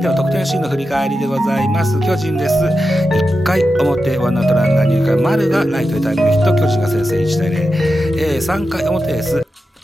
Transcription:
marimba
0.04 C#3 E5
0.27 G#4
0.49 A#4 F#5
0.71 G#4
0.93 G#3 G#5
1.16 A#3
1.37 G#3 A#5
1.58 G#2 G#5
1.80 F#4
2.01 G#4 F#5
2.22 F#4
2.35 F5
2.45 D#3 D#5
2.68 F#3
2.89 D#3 C#5
3.11 F#2 A4
3.32 F#4
3.55 G#4 B4
3.76 F#4
3.98 C#3 C#5
4.20 F#3
4.41 C#3 D#5
4.64 C#3 C#5
4.85 E4
5.07 F#4 B4
5.29 E4
5.41 A#4
5.51 C#4 G#4
5.74 E3
5.96 C#4
6.18 G#2 D#5
6.42 F4 F5
6.63 F#4 F#5
6.87 F4
7.09 D#3 A#4
7.33 F3
7.56 D#3 C5
7.80 E2 A#4
8.05 E4
8.29 F#4 G#4
8.54 E4
8.78 B2 D#5
9.01 E3 C#5
9.25 B2 B4

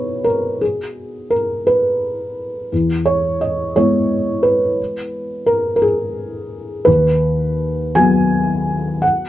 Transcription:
felt piano
Already playing: B2 B3 D#4 F#4 B4 C#5
0.24 A#4
0.61 G#4
1.30 A#4
1.67 B4
2.72 E2
3.06 C#5
3.41 D#5
3.76 G#3 B3 E4 C#5
4.43 B4
5.46 A#4
5.76 A#4
5.82 G#4
6.85 D#2 B4
7.95 F#3 B3 F#4 G#5
9.02 F#5

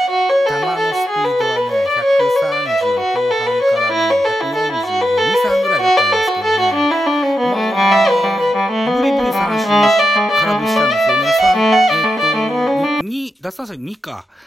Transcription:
violin
Already playing: F#5
0.10 F#4
0.29 C#5
0.46 A4
0.62 F#4
0.78 A4
0.94 F#4
1.09 G#4
1.24 B4
1.40 A4
1.56 B4
1.71 C#5
1.88 D5
2.03 C#5
2.19 B4
2.36 C#5
2.51 D5
2.68 E5
2.83 B4
2.99 F#4
3.15 B4
3.31 A4
3.46 B4
3.62 C#5
3.77 D5
3.92 E4
4.10 C#5
4.25 A4
4.41 E4
4.55 A4
4.72 E4
4.86 F#4
5.01 B4
5.17 A4
5.34 B4
5.50 C#5
5.65 D5
5.81 F#4
5.97 D5
6.12 A4
6.27 F#4
6.44 A4
6.60 F#4
6.74 D4
6.91 E4
7.06 D4
7.22 C#4
7.39 B3
7.56 A3
7.74 G3
7.92 E5
8.08 B4
8.23 G3
8.40 B4
8.56 G3
8.71 A3
8.87 B3
9.03 C#4
9.19 B3
9.34 G3
9.49 A3
9.66 G#3
9.83 E5
9.99 D5
10.16 G#3
10.31 D5
10.46 G#3
10.60 A3
10.76 D5
10.93 E5
11.08 D5
11.25 E5
11.41 F#5
11.56 A3
11.72 F#5
11.89 D5
12.04 A3
12.19 D5
12.35 A3
12.51 B3
12.67 C#4
12.83 D4

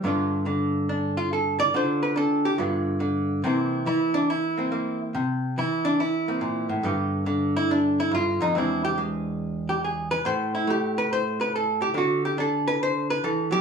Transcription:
hollow-body jazz guitar
0.04 G2 D3 B3 D4 F4
0.46 D3
0.89 D4
1.17 F4
1.33 A4
1.60 D5
1.74 D3 D4 F4 C5
2.03 B4
2.16 D4 A4
2.45 G4
2.58 G2 D3 B3 F4
3.00 D3
3.44 C3 E3 A#3 C4 E4
3.86 E3 E4
4.14 D4
4.30 E4
4.58 A#3 C4
4.72 A#3
5.15 C3
5.58 E3 E4
5.85 D4
6.00 E4
6.28 A#3 C4
6.41 A#2
6.69 A2
6.83 G2 D3 B3 G4
7.26 D3
7.57 E4
7.71 D4
8.00 E4
8.11 G2 F4
8.41 F2 D#4
8.55 E2 G#3 C4 D4 E4
8.85 G4
8.98 G#3
9.69 G4
9.84 G#4
10.11 B4
10.25 A2 C5
10.55 E4
10.67 A3 G4
10.98 B4
11.13 C5
11.41 B4
11.56 A4
11.82 G4
11.94 D3 D4 F#4
12.25 G4
12.38 D4 A4
12.68 B4
12.83 C5
13.10 B4
13.24 E3 A4
13.51 F#3 G4

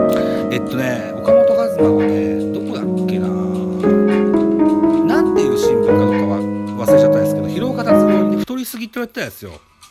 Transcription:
felt piano
Already playing: G#2 D#3 A#3 C#4 F#4 C#5 D#5 E5
1.28 C#5
1.79 G#2 A#4
2.82 F#3
3.83 G#3 C#4 F#4 G#4
4.09 F#4
4.33 E4
4.59 D#4
4.83 E4
5.10 F#4
5.36 G#4
5.63 A#4
5.88 G#2 B4
6.88 D#3 C#5
7.89 G#3 D#4 F#4 D#5

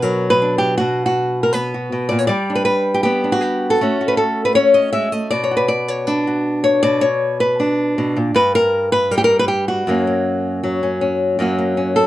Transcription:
nylon-string guitar
Already playing: B2 B3 D4
0.02 F#3 A#4
0.30 B4
0.42 D4
0.58 G4
0.78 B2 F#4
1.06 F#4
1.43 A#4
1.53 B3 B4
1.74 F#4
1.92 B2
2.09 A#2 D5
2.19 C#5
2.27 G3 D5
2.50 D4
2.55 B4
2.65 B4
2.94 G4
3.03 B3 G4
3.24 D4
3.32 F#4
3.41 G4
3.70 A4
3.81 A3 C#4 F#4
4.01 F#4
4.08 B4
4.17 A4
4.45 B4
4.55 C#4 C#5
4.74 D#5
4.93 G#3 E5
5.12 A3 D#5
5.31 B2 D5
5.44 C#5
5.51 F#4
5.57 B4
5.68 D5
5.88 C#5
6.07 D4 B4
6.27 F#4
6.64 C#5
6.83 B2 D5
7.01 C#5
7.40 B4
7.60 D4
7.98 B2
8.16 A#2
8.34 G2 B4
8.55 A#4
8.92 B4
9.11 G3 A#4
9.18 G4
9.24 A#4
9.39 B4
9.48 G4
9.68 F#4
9.87 F#2 F#3 A#3 C#4
10.07 A#3
10.63 F#3
10.83 C#4
11.01 C#4
11.39 F#2 F#3 A#3 C#4 F#4
11.58 A#3
11.77 C#4
11.96 A4

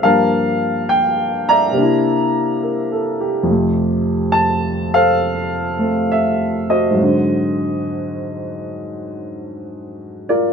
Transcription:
upright piano
0.03 G2 F3 G3 A#3 A#4 F5 A5
0.89 G5
1.49 D5 E5 A#5
1.71 C3 A#3
1.78 D4 E4
2.63 A#4
2.92 A4
3.20 G4
3.43 F2 C3
3.50 A3
4.32 A5
4.94 A4 C5 F5
5.79 A3 C4 A4
6.12 E5
6.70 F#4 C5 D#5
6.91 G#2 F#3
6.98 C4
7.02 D3
10.29 F4 A#4 D5

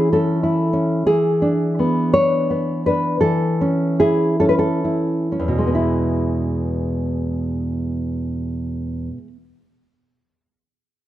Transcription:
nylon-string guitar
Already playing: E3 C#4 E4 G#4
0.13 C#4 A4
0.43 E4
0.73 C#4
1.07 E3 G#4
1.42 D4
1.79 B3
2.14 D4 C#5
2.50 B3
2.86 D4 B4
3.21 E3 A4
3.61 C#4
4.00 E4 G#4
4.40 C#4 A4
4.49 B4
4.59 A4
4.84 E4
5.32 C#4
5.40 E2
5.48 B2
5.58 G#3
5.67 B3
5.75 E4

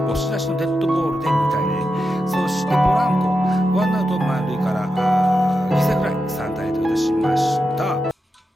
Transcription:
harp
Already playing: C#2 E4 G#4 C#5 E5
0.08 G#3
0.48 E4
0.88 C#4 C#6
1.25 D2 B5
1.62 F#3
1.98 F#4
2.33 C#4 A5
2.68 D2 D5 F#5
2.73 B5
3.09 F#3
3.44 F#4
3.81 B3 A5
4.20 D2 G#5
4.58 F#3
4.96 F#4 B4 D5 F#5
5.33 B3
5.70 D2 G#4 B4 E5
6.08 G#3
6.47 E4
6.84 B3 G#5
7.23 C#2 F#5
7.64 A3
8.04 E4 A4 C#5 E5

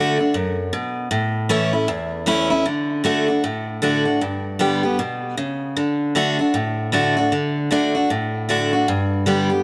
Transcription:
steel-string acoustic guitar
Already playing: D3 A3 D4 F#4
0.19 D4 F#4
0.34 F#2
0.73 B2
1.11 A2
1.49 E3 A3 C#4 E4
1.73 C#4 E4
1.88 E2
2.26 E3 A3 C#4 E4
2.50 C#4 E4
2.66 D3
3.04 D3 A3 D4 F#4
3.28 D4 F#4
3.44 A2
3.82 D3 A3 D4 F#4
4.05 D4 F#4
4.21 G2
4.59 D3 G3 B3 G4
4.83 B3 G4
4.99 B2
5.37 C#3
5.77 D3
6.15 D3 A3 D4 F#4
6.39 D4 F#4
6.54 A2
6.92 D3 A3 D4 F#4
7.17 D4 F#4
7.32 D3
7.71 D3 A3 D4 F#4
7.95 D4 F#4
8.10 A2
8.49 D3 A3 D4 F#4
8.73 D4 F#4
8.88 G2
9.26 D3 G3 B3 G4
9.50 B3 G4

